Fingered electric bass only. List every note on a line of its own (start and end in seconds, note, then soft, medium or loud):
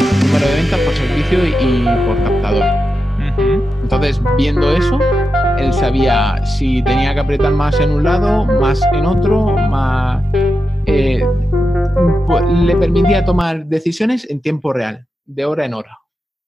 0.11 0.37 G2 loud
0.43 2.15 G1 medium
2.17 3.89 G1 medium
3.91 5.63 G1 medium
5.65 7.37 G1 medium
7.39 9.11 G1 medium
9.13 10.85 G1 medium
10.87 12.59 G1 medium
12.61 13.41 G1 medium